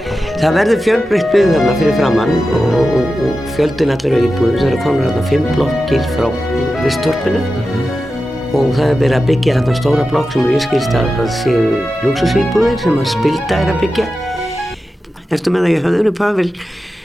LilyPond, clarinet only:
\new Staff \with { instrumentName = "Clarinet" } { \time 3/4 \key b \lydian \tempo 4 = 135 b'8 dis''8 cis''8 b'8 b'8 dis''8 | cis''8 eis''8 dis''8 cis''8 ais'8 b'8 | dis''4 cis''4 r4 | ais'8 b'8 cis''8 eis''8 dis''8. cis''16 |
b'8 dis''8 cis''8 b'8 b'4 | \key b \major e''8 dis''8 cis''8 b'8 ais'8 cis''8 | b'2 r4 | r2. |
r2. | r2. | r2. | }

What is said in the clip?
Það verður fjölbreytt byggð þarna fyrir framann mm. og, og, og fjöldin allir á íbúðum, það eru konur hérna fimm blokkir frá Vistorpinu mm -hmm og það er verið að byggja þarna stóra blokk sem ég skilst að það séu luxusýbúðir sem að mhm. spilda er að byggja. Eftir með að ég hafði unni Pavel